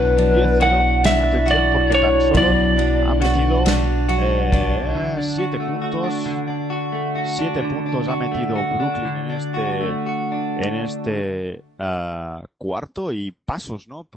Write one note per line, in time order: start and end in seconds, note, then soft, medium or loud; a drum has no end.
0.00 2.30 B1 loud
0.00 2.33 B2 medium
0.00 0.17 F#3 medium
0.00 0.17 D4 medium
0.00 1.04 D4 medium
0.00 3.17 E4 medium
0.00 0.60 F#4 medium
0.00 0.57 B4 medium
0.17 1.47 F#3 medium
0.17 1.03 D4 medium
0.17 ride soft
0.60 3.20 B3 medium
0.60 1.46 F#4 medium
0.60 1.02 F#5 loud
0.60 ride soft
1.04 1.90 D4 medium
1.04 1.91 D4 medium
1.04 1.49 E5 medium
1.04 snare loud
1.04 ride medium
1.46 2.33 F#3 medium
1.46 3.21 F#4 medium
1.46 ride soft
1.51 1.94 D5 medium
1.90 2.76 D4 medium
1.90 2.34 D4 medium
1.90 ride soft
1.95 2.37 C#5 medium
2.34 4.92 B1 loud
2.34 4.95 B2 medium
2.34 2.77 F#3 medium
2.34 3.65 D4 medium
2.34 3.62 D5 medium
2.34 kick medium
2.34 ride medium
2.76 4.09 F#3 medium
2.76 3.65 D4 medium
2.76 ride soft
3.21 5.05 B3 medium
3.21 3.65 D4 medium
3.21 4.08 F#4 medium
3.21 snare soft
3.21 ride soft
3.65 4.52 D4 medium
3.65 4.25 F#4 medium
3.65 snare loud
3.65 ride medium
4.09 5.55 F#3 medium
4.09 5.38 F#4 medium
4.09 ride soft
4.52 5.17 D4 medium
4.52 5.55 D4 medium
4.52 4.93 D4 medium
4.52 kick loud
4.52 ride medium
4.95 6.25 D3 medium
5.17 6.03 D4 soft
5.38 5.81 F#4 soft
5.60 6.92 A3 soft
5.82 6.70 F#4 soft
6.04 6.47 D4 soft
6.26 7.62 D3 medium
6.48 7.38 D4 soft
6.70 7.15 F#4 medium
6.92 8.31 A3 soft
7.16 8.08 F#4 soft
7.39 7.86 D4 medium
7.62 9.05 D3 medium
7.86 8.79 D4 soft
8.08 8.55 F#4 soft
8.31 9.80 A3 soft
8.56 9.54 F#4 soft
8.80 9.29 D4 soft
9.05 11.20 D3 medium
9.30 10.31 D4 soft
9.54 10.06 F#4 soft
9.81 11.20 A3 soft
10.06 11.20 F#4 soft
10.32 11.19 D4 soft